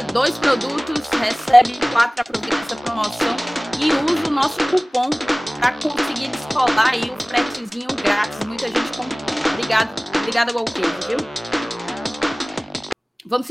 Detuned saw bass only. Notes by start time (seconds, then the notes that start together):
Already playing: D2
0.26 A#1
0.78 D2
1.30 G#1
1.48 G1
2.34 G1
2.69 D2
3.04 A#1
3.56 A#1
3.73 D2
4.08 G2
4.25 G1
5.12 G1
5.47 D2
5.81 A#1
6.33 D2
6.85 G#1
7.03 G1
7.89 G1
8.24 D2
8.59 A#1
9.11 D2
9.80 G1
10.67 G1
11.01 D2
11.36 A#1
11.88 D2
12.40 G#1
12.57 G1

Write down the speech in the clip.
dois produtos, recebe quatro, aproveita essa promoção e usa o nosso cupom para conseguir descolar aí o fretezinho grátis. Muita gente comprando. Obrigado, obrigada, Golcase, viu? Vamos